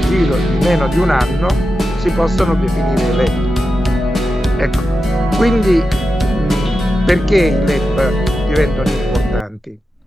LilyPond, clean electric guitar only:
\new Staff \with { instrumentName = "Clean electric guitar" } { \time 4/4 \key fis \dorian \tempo 4 = 102 e8 a8 a'8 a8 a'8 a8 a'8 a8 | e8 b8 fis'16 gis'16 b8 gis'8 b8 gis'8 b8 | e8 a8 fis'8 a8 fis'8 a8 e'16 fis'16 a8 | dis8 a8 fis'8 a8 fis'8 a8 fis'8 a8 | }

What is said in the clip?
giro di meno di un anno si possano definire i LEP. Ecco, quindi mh, perché i LEP diventano importanti